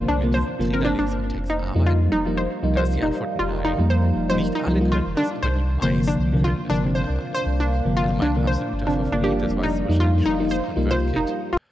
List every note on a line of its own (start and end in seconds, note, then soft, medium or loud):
0.00 0.19 C3 medium
0.00 0.19 D3 medium
0.00 0.19 F3 medium
0.00 0.20 A#3 loud
0.00 1.32 A#3 medium
0.00 1.32 D4 medium
0.00 1.32 C5 medium
0.00 1.32 F5 medium
0.08 0.44 C2 medium
0.08 0.20 D4 loud
0.22 0.39 C3 medium
0.22 0.39 D3 medium
0.22 0.39 F3 medium
0.22 0.40 A#3 loud
0.34 0.46 C5 medium
0.59 0.94 G1 medium
0.59 0.71 C3 medium
0.59 0.71 D3 medium
0.59 0.72 F3 medium
0.59 0.72 A#3 loud
0.73 0.90 C3 medium
0.73 0.90 D3 medium
0.73 0.90 F3 medium
0.73 0.90 C4 medium
0.73 0.80 A#4 medium
0.85 0.93 D4 loud
0.99 1.32 G1 medium
0.99 1.05 D4 medium
1.36 1.71 F1 loud
1.36 5.13 G3 medium
1.36 5.13 D#4 medium
1.36 5.13 A#4 medium
1.36 11.58 F5 medium
1.50 1.56 D#4 medium
1.75 2.08 F2 loud
1.75 2.22 F3 medium
1.75 2.23 G3 medium
1.75 2.23 A#3 medium
1.75 2.23 D#4 medium
1.87 1.98 F4 medium
2.12 2.47 F1 medium
2.12 2.23 D#4 loud
2.26 2.42 F3 medium
2.26 2.43 G3 medium
2.26 2.43 A#3 medium
2.26 2.43 D#4 loud
2.37 2.49 C5 medium
2.62 2.98 C2 medium
2.62 2.75 F3 medium
2.62 2.75 G3 medium
2.62 2.75 A#3 medium
2.62 2.75 D#4 medium
2.77 2.93 F3 medium
2.77 2.93 G3 medium
2.77 2.94 A#3 medium
2.77 2.94 F4 medium
2.77 2.83 C5 loud
3.02 3.11 F1 medium
3.02 3.08 D#4 medium
3.39 3.74 F1 loud
3.39 3.51 F4 medium
3.64 3.76 D#4 loud
3.78 4.12 F2 loud
3.78 4.26 F3 medium
3.78 4.26 G3 medium
3.78 4.26 A#3 medium
3.78 4.26 D#4 loud
3.90 4.01 C5 medium
4.15 4.50 F1 medium
4.29 4.46 F3 medium
4.29 4.46 G3 medium
4.29 4.46 A#3 medium
4.29 4.46 D#4 medium
4.29 4.36 C5 loud
4.55 4.61 D#4 medium
4.66 5.01 C2 medium
4.66 4.78 F3 medium
4.66 4.78 G3 medium
4.66 4.78 A#3 medium
4.66 4.79 D#4 loud
4.80 4.97 F3 medium
4.80 4.97 G3 medium
4.80 4.97 A#3 medium
4.80 4.97 F4 medium
4.92 5.03 F4 medium
5.06 5.15 F1 medium
5.17 9.45 A#3 medium
5.17 5.29 D4 loud
5.17 9.45 D4 medium
5.17 7.18 C5 medium
5.42 5.77 C2 loud
5.42 5.54 C5 medium
5.82 6.15 G1 loud
5.82 6.29 C3 medium
5.82 6.29 D3 medium
5.82 6.30 F3 medium
5.82 6.30 A#3 medium
5.82 5.88 C5 loud
6.07 6.14 D4 medium
6.19 6.54 C2 medium
6.33 6.49 C3 medium
6.33 6.49 D3 medium
6.33 6.50 F3 medium
6.33 6.50 A#3 loud
6.44 6.56 F4 medium
6.69 7.05 G1 medium
6.69 6.81 C3 medium
6.69 6.82 D3 medium
6.69 6.82 F3 medium
6.69 6.82 A#3 loud
6.69 6.81 D4 loud
6.83 7.00 C3 medium
6.83 7.00 D3 medium
6.83 7.00 F3 medium
6.83 7.01 C4 medium
6.95 7.07 C5 medium
7.09 7.18 C2 medium
7.21 9.47 D5 medium
7.34 7.41 C5 loud
7.46 7.81 C2 loud
7.60 7.66 D4 medium
7.85 8.18 G1 loud
7.85 8.33 C3 medium
7.85 8.33 D3 medium
7.85 8.33 F3 medium
7.85 8.33 A#3 medium
7.97 8.08 F4 medium
8.22 8.57 C2 medium
8.22 8.34 D4 loud
8.36 8.53 C3 medium
8.36 8.53 D3 medium
8.36 8.53 F3 medium
8.36 8.53 A#3 loud
8.48 8.59 C5 medium
8.73 9.08 G1 medium
8.87 9.08 C3 medium
8.87 9.08 D3 medium
8.87 9.08 F3 medium
8.87 9.09 C4 medium
8.87 8.91 D4 medium
9.12 9.46 G1 medium
9.12 9.22 C3 medium
9.12 9.22 D3 medium
9.12 9.22 F3 medium
9.12 9.22 A#3 medium
9.12 9.22 D4 medium
9.23 9.85 F3 medium
9.23 9.85 G3 medium
9.23 9.86 A#3 medium
9.23 9.86 D4 loud
9.23 9.28 G4 medium
9.49 9.84 F1 loud
9.49 11.58 G3 medium
9.49 11.58 F4 medium
9.49 11.58 A#4 medium
9.63 9.70 D#4 medium
9.88 10.22 F2 loud
9.88 10.36 F3 medium
9.88 10.36 G3 medium
9.88 10.36 A#3 medium
9.88 10.37 D#4 loud
10.00 10.12 F4 medium
10.25 10.60 F1 medium
10.25 10.37 D#4 loud
10.39 10.56 F3 medium
10.39 10.56 G3 medium
10.39 10.56 A#3 medium
10.39 10.57 D#4 loud
10.51 10.63 C5 medium
10.76 11.11 C2 medium
10.76 10.88 F3 medium
10.76 10.88 G3 medium
10.76 10.89 A#3 medium
10.76 10.89 D#4 loud
10.90 11.07 F3 medium
10.90 11.07 G3 medium
10.90 11.07 A#3 medium
10.90 11.07 F4 medium
10.90 10.97 C5 loud
11.16 11.25 F1 medium
11.16 11.22 D#4 medium
11.53 11.58 F1 loud
11.53 11.58 F4 medium